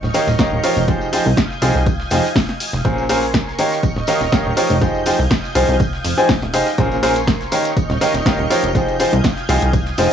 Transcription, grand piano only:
0.14 0.26 D#3 medium
0.14 0.26 D#4 medium
0.14 0.26 G4 medium
0.14 0.26 A#4 medium
0.14 0.26 C#5 medium
0.14 0.26 F5 medium
0.39 0.56 D#3 medium
0.39 0.56 D#4 medium
0.39 0.56 G4 medium
0.39 0.56 A#4 medium
0.39 0.56 C#5 medium
0.39 0.56 F5 medium
0.64 0.81 F3 medium
0.64 0.81 D#4 medium
0.64 0.81 G4 medium
0.64 0.81 A#4 medium
0.64 0.81 C#5 medium
0.64 0.81 F5 medium
0.88 1.06 F3 medium
0.88 1.06 D#4 medium
0.88 1.06 G4 medium
0.88 1.06 G#4 medium
0.88 1.06 C5 medium
0.88 1.06 F5 medium
1.13 1.24 F3 medium
1.13 1.24 D#4 medium
1.13 1.24 G4 medium
1.13 1.24 G#4 medium
1.13 1.24 C5 medium
1.13 1.24 F5 medium
1.62 1.79 F3 loud
1.62 1.79 D#4 medium
1.62 1.79 G4 medium
1.62 1.79 G#4 medium
1.62 1.79 C5 medium
1.62 1.79 F5 loud
2.11 2.22 F3 medium
2.11 2.22 D#4 medium
2.11 2.22 G4 medium
2.11 2.22 G#4 medium
2.11 2.22 C5 medium
2.11 2.22 F5 medium
2.85 3.02 A#2 medium
2.85 3.02 C#4 medium
2.85 3.02 G#4 medium
2.85 3.02 A#4 medium
2.85 3.02 C5 medium
2.85 3.02 F5 loud
3.09 3.21 A#2 medium
3.09 3.21 C#4 medium
3.09 3.21 G#4 medium
3.09 3.21 A#4 medium
3.09 3.21 C5 medium
3.09 3.21 F5 loud
3.59 3.76 D#3 medium
3.59 3.76 D#4 medium
3.59 3.76 G4 medium
3.59 3.76 A#4 medium
3.59 3.76 C#5 medium
3.59 3.76 F5 medium
4.08 4.19 D#3 medium
4.08 4.19 D#4 medium
4.08 4.19 G4 medium
4.08 4.19 A#4 medium
4.08 4.19 C#5 medium
4.08 4.19 F5 medium
4.32 4.50 D#3 medium
4.32 4.50 D#4 medium
4.32 4.50 G4 medium
4.32 4.50 A#4 medium
4.32 4.50 C#5 medium
4.32 4.50 F5 medium
4.57 4.74 F3 medium
4.57 4.74 D#4 medium
4.57 4.74 G4 medium
4.57 4.74 A#4 medium
4.57 4.74 C#5 medium
4.57 4.74 F5 loud
4.81 4.99 F3 medium
4.81 4.99 D#4 medium
4.81 4.99 G4 medium
4.81 4.99 G#4 medium
4.81 4.99 C5 medium
4.81 4.99 F5 medium
5.06 5.17 F3 medium
5.06 5.17 D#4 medium
5.06 5.17 G4 medium
5.06 5.17 G#4 medium
5.06 5.17 C5 medium
5.06 5.17 F5 medium
5.55 5.73 F3 medium
5.55 5.73 D#4 medium
5.55 5.73 G4 medium
5.55 5.73 G#4 medium
5.55 5.73 C5 medium
5.55 5.73 F5 loud
6.18 6.28 F3 medium
6.18 6.28 D#4 medium
6.18 6.28 G4 medium
6.18 6.28 G#4 medium
6.18 6.28 C5 medium
6.18 6.28 G#5 loud
6.54 6.65 D#4 medium
6.54 6.65 G4 medium
6.54 6.65 G#4 medium
6.54 6.65 C5 medium
6.54 6.65 F5 loud
6.78 6.96 A#2 medium
6.78 6.96 C#4 medium
6.78 6.96 G#4 medium
6.78 6.96 A#4 medium
6.78 6.96 C5 medium
6.78 6.96 F5 loud
7.03 7.14 A#2 medium
7.03 7.14 C#4 medium
7.03 7.14 G#4 medium
7.03 7.14 A#4 medium
7.03 7.14 C5 medium
7.03 7.14 F5 loud
7.52 7.69 D#3 medium
7.52 7.70 D#4 medium
7.52 7.69 G4 medium
7.52 7.69 A#4 medium
7.52 7.70 C#5 medium
7.52 7.69 F5 medium
8.01 8.13 D#3 medium
8.01 8.12 D#4 medium
8.01 8.13 G4 medium
8.01 8.12 A#4 medium
8.01 8.13 C#5 medium
8.01 8.13 F5 medium
8.26 8.43 D#3 medium
8.26 8.43 D#4 medium
8.26 8.43 G4 medium
8.26 8.43 A#4 medium
8.26 8.43 C#5 medium
8.26 8.43 F5 medium
8.50 8.68 F3 medium
8.50 8.68 D#4 medium
8.50 8.68 G4 medium
8.50 8.68 A#4 medium
8.50 8.68 C#5 medium
8.50 8.68 F5 medium
8.75 8.93 F3 medium
8.75 8.93 D#4 medium
8.75 8.93 G4 medium
8.75 8.93 G#4 medium
8.75 8.93 C5 medium
8.75 8.93 F5 medium
9.00 9.11 F3 medium
9.00 9.11 D#4 medium
9.00 9.11 G4 medium
9.00 9.11 G#4 medium
9.00 9.11 C5 medium
9.00 9.11 F5 medium
9.49 9.66 F3 medium
9.49 9.66 D#4 medium
9.49 9.66 G4 medium
9.49 9.66 G#4 medium
9.49 9.66 C5 medium
9.49 9.66 F5 loud
9.98 10.09 F3 medium
9.98 10.09 D#4 medium
9.98 10.09 G4 medium
9.98 10.09 G#4 medium
9.98 10.09 C5 medium
9.98 10.09 F5 medium

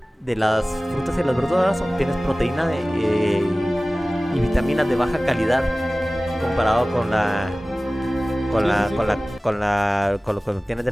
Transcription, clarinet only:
0.40 1.60 G#4 medium
1.59 2.01 A#4 soft
2.00 2.76 G#4 medium
2.77 3.96 F4 medium
3.95 4.34 E4 medium
4.32 5.18 F4 medium
5.16 6.23 C5 medium
6.40 6.82 A#4 medium
6.81 7.37 G#4 medium
7.64 9.33 E4 medium

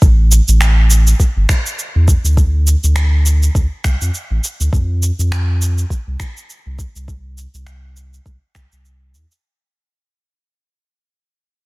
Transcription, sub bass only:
0.02 0.40 A1 loud
0.48 1.14 A1 loud
1.36 1.45 G1 medium
1.95 2.15 E2 medium
2.24 2.75 D2 loud
2.84 3.49 D2 loud
3.55 3.67 D2 medium
3.84 3.96 C2 loud
4.01 4.10 F2 medium
4.30 4.39 A1 medium
4.60 4.69 D2 medium
4.73 5.11 F2 medium
5.19 5.84 F2 loud
6.07 6.16 C2 medium
6.66 6.86 C2 medium
6.95 7.46 C2 medium
7.54 8.19 C2 medium
8.26 8.37 C2 medium
8.55 8.67 C2 medium
8.72 9.15 C2 medium
9.14 9.25 E2 medium

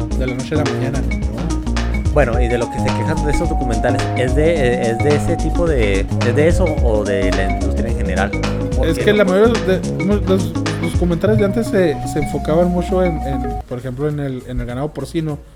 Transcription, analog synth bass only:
0.11 0.22 A#1 loud
0.55 0.88 A#2 medium
0.94 1.15 A#1 medium
1.22 1.58 A#1 medium
1.66 1.99 A#1 medium
2.05 2.26 G#1 loud
2.33 2.44 G#1 loud
2.77 3.11 G#2 medium
3.17 3.37 G#1 medium
3.44 3.80 G#1 medium
3.89 4.22 G#2 medium
4.28 4.48 G#2 medium
4.55 4.66 G#1 medium
5.00 5.33 G#2 medium
5.39 5.59 G#1 medium
5.67 6.02 G#1 loud
6.11 6.44 G#2 medium
6.50 6.70 G#2 medium
6.78 6.89 C#2 loud
7.22 7.55 G#1 medium
7.61 7.81 C#2 medium
7.89 8.24 C#2 loud
8.33 8.66 G#1 medium
8.72 8.93 G#1 medium
9.00 9.11 C#2 medium
9.44 9.77 G#1 medium
9.83 10.04 C#2 medium
10.11 10.47 G#1 medium
10.55 10.88 G#1 medium
10.94 11.05 G#1 medium
11.22 13.42 B1 medium
13.45 13.61 G#1 medium

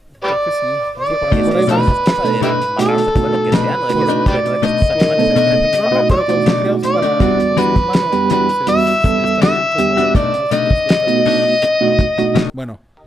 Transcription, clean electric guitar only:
1.32 1.51 B2 medium
1.32 1.51 A3 medium
1.32 1.50 D4 medium
1.32 1.50 D#4 medium
1.51 muted clean electric guitar stroke soft
1.68 1.87 B2 medium
1.68 1.88 A3 medium
1.68 1.87 D4 medium
1.68 1.86 D#4 medium
1.87 muted clean electric guitar stroke soft
2.41 2.61 B2 medium
2.41 2.61 A3 medium
2.41 2.60 D4 medium
2.41 2.59 D#4 medium
2.61 muted clean electric guitar stroke soft
2.79 muted clean electric guitar stroke soft
3.16 muted clean electric guitar stroke soft
3.35 muted clean electric guitar stroke soft
3.52 3.71 B2 medium
3.52 3.72 A3 medium
3.52 3.71 D4 medium
3.52 3.71 D#4 medium
3.72 muted clean electric guitar stroke soft
3.90 muted clean electric guitar stroke soft
4.09 4.31 A3 soft
4.09 4.30 D4 soft
4.09 4.30 D#4 medium
4.46 muted clean electric guitar stroke soft
4.62 4.82 B2 medium
4.62 4.82 A3 medium
4.62 4.81 D4 medium
4.62 4.81 D#4 medium
4.82 muted clean electric guitar stroke soft
5.36 5.55 B2 medium
5.36 5.55 A3 medium
5.36 5.55 D4 medium
5.36 5.54 D#4 medium
5.55 muted clean electric guitar stroke soft
5.73 muted clean electric guitar stroke soft
6.10 muted clean electric guitar stroke soft
6.30 muted clean electric guitar stroke soft
6.46 6.66 B2 medium
6.46 6.66 A3 medium
6.46 6.65 D4 medium
6.46 6.65 D#4 medium
6.66 muted clean electric guitar stroke soft
6.84 muted clean electric guitar stroke soft
7.02 7.21 A3 soft
7.02 7.20 D4 soft
7.02 7.20 D#4 soft
7.20 7.39 E3 medium
7.20 7.40 G3 medium
7.20 7.40 D4 medium
7.20 7.39 F#4 medium
7.40 muted clean electric guitar stroke soft
7.57 7.76 E3 medium
7.57 7.77 G3 medium
7.57 7.76 D4 medium
7.57 7.75 F#4 medium
7.76 muted clean electric guitar stroke soft
8.31 8.50 E3 medium
8.31 8.50 G3 medium
8.31 8.49 D4 medium
8.31 8.49 F#4 medium
8.50 muted clean electric guitar stroke soft
8.67 muted clean electric guitar stroke soft
9.05 muted clean electric guitar stroke soft
9.24 muted clean electric guitar stroke soft
9.41 9.60 E3 medium
9.41 9.61 G3 medium
9.41 9.60 D4 medium
9.41 9.59 F#4 medium
9.61 muted clean electric guitar stroke soft
9.78 muted clean electric guitar stroke soft
9.97 10.15 G3 soft
9.97 10.14 D4 soft
9.97 10.15 F#4 medium
10.14 10.34 B2 medium
10.14 10.34 A3 medium
10.14 10.34 D4 medium
10.14 10.33 D#4 medium
10.51 10.70 B2 medium
10.51 10.71 A3 medium
10.51 10.70 D4 medium
10.51 10.70 D#4 medium
10.71 muted clean electric guitar stroke soft
11.26 11.45 B2 medium
11.26 11.45 A3 medium
11.26 11.45 D4 medium
11.26 11.44 D#4 medium
11.45 muted clean electric guitar stroke soft
11.63 muted clean electric guitar stroke soft
12.00 muted clean electric guitar stroke soft
12.18 muted clean electric guitar stroke soft
12.35 12.50 B2 medium
12.35 12.50 A3 medium
12.35 12.50 D4 medium
12.35 12.50 D#4 medium

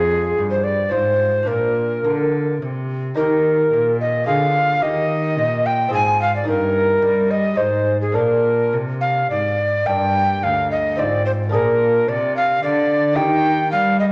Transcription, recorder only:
0.00 0.49 G#4 medium
0.51 0.65 C5 medium
0.64 0.93 D5 medium
0.92 1.49 C5 medium
1.47 2.61 A#4 medium
3.17 3.97 A#4 medium
4.00 4.26 D#5 medium
4.27 4.84 F5 medium
4.83 5.68 D#5 medium
5.66 5.93 G5 medium
5.94 6.20 G#5 medium
6.22 6.34 F5 medium
6.36 6.48 D5 medium
6.48 7.32 A#4 loud
7.31 7.59 D#5 medium
7.57 8.00 C5 medium
8.01 8.16 G#4 medium
8.15 8.77 A#4 medium
9.01 9.28 F5 medium
9.30 9.88 D5 medium
9.86 10.45 G5 loud
10.43 10.71 F5 medium
10.71 11.00 D#5 medium
10.99 11.25 D5 medium
11.26 11.32 C5 medium
11.54 12.10 A#4 medium
12.09 12.36 D5 medium
12.37 12.63 F5 medium
12.64 13.18 D5 medium
13.16 13.71 G5 loud
13.72 13.99 F5 medium
14.00 14.06 D#5 medium

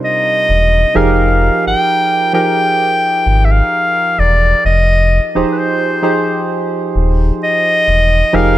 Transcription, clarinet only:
0.04 0.98 D#5 loud
0.96 1.67 F5 loud
1.67 2.30 G5 loud
2.34 3.46 G5 loud
3.45 3.53 E5 medium
3.52 4.21 F5 loud
4.19 4.65 D5 medium
4.66 5.28 D#5 loud
5.52 5.60 B4 medium
5.58 6.50 C5 medium
7.44 8.37 D#5 loud
8.35 8.58 F5 loud

